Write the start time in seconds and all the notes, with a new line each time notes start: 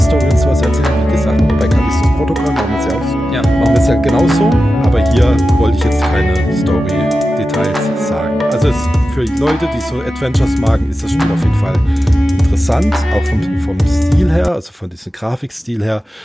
Already playing: D3 A3 F#4 A4 C#5 D5
0.00 D2 D4 E5
0.20 E2 F#4, closed hi-hat
0.31 D2, kick, closed hi-hat
0.42 D4
0.63 B3 A4 D5, cross-stick, closed hi-hat
0.74 closed hi-hat
0.85 A3 D4 C#5, clap, closed hi-hat
1.06 G#3 C#5
1.17 C#2
1.28 D2 A3 D4
1.39 D3, kick
1.50 D2 D5, cross-stick
1.61 closed hi-hat
1.71 C#2 C#3 G#3 B3 C#4 E4 G#5, kick, closed hi-hat
1.93 E2 E4, closed hi-hat
2.03 C#2, kick, closed hi-hat
2.14 C#4
2.36 C#4 G#4 F#5, cross-stick, closed hi-hat
2.46 closed hi-hat
2.57 C#4, clap
2.68 E4
2.79 B4
2.90 E4, closed hi-hat
3.01 B3 C#4
3.22 C#5
3.43 C#2 C#4 E5, kick, closed hi-hat
3.65 E4, closed hi-hat
3.76 C#2, kick, closed hi-hat
3.87 C#4
4.08 C#4 G#4 G#5, cross-stick, closed hi-hat
4.19 E3, closed hi-hat
4.30 C#4, clap, closed hi-hat
4.52 G#2 B3 B4, kick
4.73 C#3 C#4 F#5
4.84 C#2, kick
4.95 C#2 C#4 C#5 E5
5.06 closed hi-hat
5.11 closed hi-hat
5.16 D2 D3 A3 C#4 F#4 G#5, kick, closed hi-hat
5.22 closed hi-hat
5.38 F#2 F#4, closed hi-hat
5.49 D2, kick, closed hi-hat
5.60 D4
5.81 D4 A4 F#5, cross-stick, closed hi-hat
5.92 closed hi-hat
6.03 D3, clap
6.13 F#4
6.25 C#5
6.35 F#4, closed hi-hat
6.45 F#3 A3 C#4
6.62 D2
6.68 D5
6.89 D4 E5, closed hi-hat
7.11 F#4, closed hi-hat
7.21 closed hi-hat
7.32 D4
7.54 B3 A4 D5, cross-stick, closed hi-hat
7.64 closed hi-hat
7.75 A3 D4 C#5, clap, closed hi-hat
7.97 G#3 C#5
8.19 A3 D4
8.40 D5, cross-stick
8.52 closed hi-hat
8.62 C#2 B3, kick, closed hi-hat
8.83 E2, closed hi-hat
8.94 C#2, kick, closed hi-hat
9.26 C#4, closed hi-hat
9.37 closed hi-hat
9.48 clap
9.59 E4
9.81 E4, closed hi-hat
9.92 B3
10.34 C#2 C#4, kick, closed hi-hat
10.56 closed hi-hat
10.67 C#2, kick, closed hi-hat
10.99 C#4, closed hi-hat
11.10 E3, closed hi-hat
11.21 clap, closed hi-hat
11.42 G#2 B3, kick
11.64 C#3
11.75 C#2, kick
11.86 C#2 C#4
11.96 closed hi-hat
12.02 closed hi-hat
12.07 D2 C#4, kick, closed hi-hat
12.13 closed hi-hat
12.29 F#2, closed hi-hat
12.39 D2, kick, closed hi-hat
12.72 D4, closed hi-hat
12.82 closed hi-hat
12.93 clap
13.04 F#4
13.26 F#4, closed hi-hat
13.36 F#3 C#4
13.53 D2
13.80 D2 D4, kick, closed hi-hat
14.01 E2, closed hi-hat
14.12 D2, kick, closed hi-hat
14.45 B3, closed hi-hat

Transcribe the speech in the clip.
Story und sowas erzählen. Wie gesagt, wie bei Callistos Protokoll machen wir es ja auch so. Ja. Machen wir es ja genauso. Aber hier wollte ich jetzt keine Story-Details sagen. Also es für Leute, die so Adventures magen, ist das Spiel auf jeden Fall interessant. Auch vom, vom Stil her, also von diesem Grafikstil her,